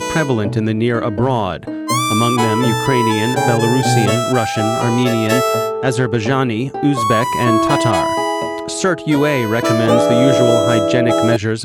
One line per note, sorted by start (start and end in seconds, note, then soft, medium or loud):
0.00 0.39 B2 medium
0.00 1.15 F#3 medium
0.00 4.09 A3 medium
0.00 0.93 D#4 medium
0.00 1.21 A4 medium
0.00 0.42 B4 loud
0.44 1.12 B2 medium
0.94 1.15 D#4 medium
1.18 1.85 B2 medium
1.67 4.06 D#4 medium
1.89 2.58 B2 medium
1.89 2.36 D6 loud
2.38 4.05 A4 medium
2.38 2.44 F#5 medium
2.38 2.46 G#5 medium
2.38 2.63 B5 medium
2.62 3.31 B2 medium
2.62 2.88 A5 loud
2.87 3.14 B5 loud
3.12 3.35 A5 loud
3.36 3.84 C#3 medium
3.36 3.58 G5 loud
3.59 3.82 A5 medium
3.83 4.08 B2 medium
3.83 4.06 G5 loud
4.07 4.76 A2 medium
4.07 4.15 A4 medium
4.07 4.14 C#5 medium
4.07 4.31 E5 loud
4.33 4.58 G5 medium
4.56 6.73 G4 medium
4.56 4.83 E5 medium
4.82 5.49 A2 medium
4.82 5.05 B4 medium
5.05 5.12 A4 medium
5.05 5.12 C#5 medium
5.05 5.28 E5 medium
5.29 5.37 A4 medium
5.29 6.96 A4 medium
5.29 5.36 C#5 medium
5.29 5.68 E5 loud
5.54 6.21 A2 medium
6.25 6.93 A2 medium
6.74 6.95 G4 medium
6.96 7.65 E2 medium
6.96 7.23 C#6 loud
7.21 7.47 B5 loud
7.45 9.61 E4 medium
7.45 7.68 C#6 medium
7.69 8.37 E2 medium
7.69 7.76 F#5 medium
7.69 7.75 G#5 medium
7.69 7.92 B5 medium
7.93 7.99 F#5 medium
7.93 8.01 G#5 medium
7.93 8.64 B5 loud
8.17 9.84 G#4 medium
8.41 9.10 E2 medium
9.11 9.82 E2 medium
9.11 9.16 A#4 medium
9.11 9.63 B4 medium
9.62 9.84 E4 medium
9.62 9.72 A4 medium
9.62 9.71 B4 medium
9.62 9.86 D5 medium
9.86 10.54 E2 medium
9.86 11.37 E3 medium
9.86 11.37 D4 medium
9.86 10.37 E4 medium
9.86 11.08 G#4 medium
9.86 11.04 E5 medium
10.37 11.37 E4 medium
10.60 11.27 E2 medium
11.09 11.37 G#4 medium
11.09 11.34 E5 medium
11.32 11.37 E2 medium
11.32 11.37 G#5 loud